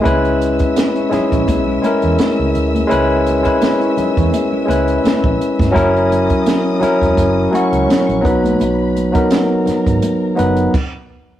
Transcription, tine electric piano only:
X:1
M:4/4
L:1/16
Q:"Swing 16ths" 1/4=84
K:C#dor
V:1 name="Tine electric piano"
[G,CEB]4 z2 [G,CEG]3 z [G,CEA]4 z2 | [G,CEB]2 z [G,CEB]4- [G,CEB] z2 [G,CEB]4 z2 | [F,CEA]4 z2 [F,CEA]3 z [F,CEF]4 [F,B,DB]2- | [F,B,DB]2 z [F,B,DA]4- [F,B,DA] z2 [F,B,DB]2 z4 |]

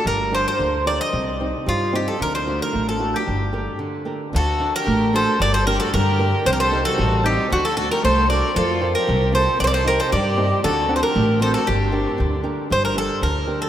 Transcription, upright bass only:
X:1
M:2/4
L:1/8
Q:1/4=114
K:Gm
V:1 name="Upright bass" clef=bass
G,,,2 D,,2 | C,,2 G,,2 | D,,2 A,,,2 | G,,,2 z2 |
D,,2 A,,,2 | G,,,2 G,,2 | C,,2 A,,,2 | D,,2 C,,2 |
F,,2 C,,2 | C,,2 G,,2 | D,,2 A,,,2 | G,,,2 D,,2 |
G,,,2 D,,2 |]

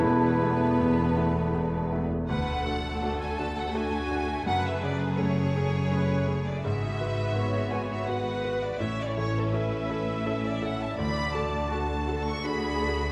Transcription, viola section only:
X:1
M:3/4
L:1/8
Q:1/4=83
K:Dlyd
V:1 name="Viola section"
B,4- B, z | B A3 F2 | B2 A, G B A, | G B c2 B2 |
c2 e4 | d2 F A G2 |]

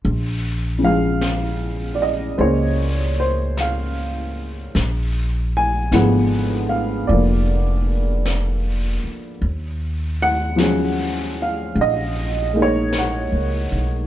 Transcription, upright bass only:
X:1
M:4/4
L:1/8
Q:"Swing" 1/4=51
K:Bbm
V:1 name="Upright bass" clef=bass
B,,,4 D,,4 | B,,,2 A,,,2 F,,,3 z | E,,4 B,,,2- (3B,,, D,, _C,, |]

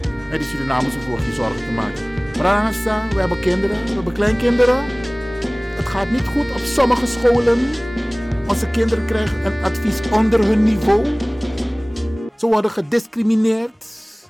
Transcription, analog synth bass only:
X:1
M:4/4
L:1/16
Q:"Swing 16ths" 1/4=78
K:Gm
V:1 name="Analog synth bass" clef=bass
G,,,12 B,,,4- | B,,,3 A,,,12- A,,, | B,,,12 D,,4- | D,,3 C,,8- C,, C,,2 D,, z |]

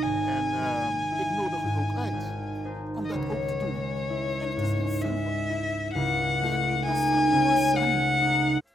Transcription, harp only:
X:1
M:3/4
L:1/8
Q:1/4=64
K:C#m
V:1 name="Harp" clef=bass
[G,,,G,] G, E G,, G,,, [D^B] | C,, G, E G,, G, E | C,, A, D C, A, D |]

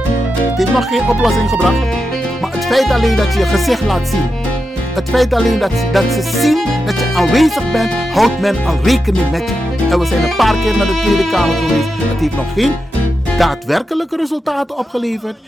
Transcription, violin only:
X:1
M:3/4
L:1/8
Q:"Swing" 1/4=191
K:Fm
V:1 name="Violin"
z6 | z4 C B,- | B, C2 =E F A- | A G2 F2 =E |
C3 B, C2- | C2 z2 C B, | B, C2 =E F A | ^G =G2 F2 ^G |
F3 D C2- | C2 z2 C B,- | B, C D =E F G | =E6- |
=E6- | =E4 z2 | F z4 z |]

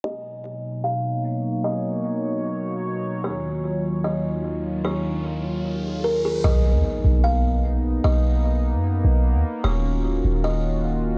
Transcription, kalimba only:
X:1
M:4/4
L:1/8
Q:1/4=150
K:Blyd
V:1 name="Kalimba"
d4 e2 z2 | d6 z2 | c4 d2 z2 | c6 A G |
d4 e2 z2 | d6 z2 | c4 d2 z2 |]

